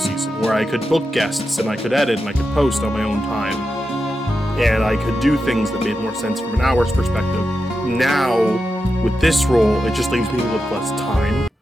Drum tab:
CC |------------|x-----------|------------|------------|
HH |------------|--x-x-x-x-x-|x-x-x-x-x-x-|x-x-x-x-x-x-|
SD |o-o-o-oooooo|------r-----|------r-----|------r-----|
BD |------------|o-----------|o---------o-|o-----------|

CC |------------|
HH |x-x-x-x-x-x-|
SD |------r-----|
BD |o---------o-|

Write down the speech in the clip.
season where I could book guests and I could edit and I could post on my own time and I could do things that made more sense from an hour's perspective. Now with this role, it just leaves me with less time,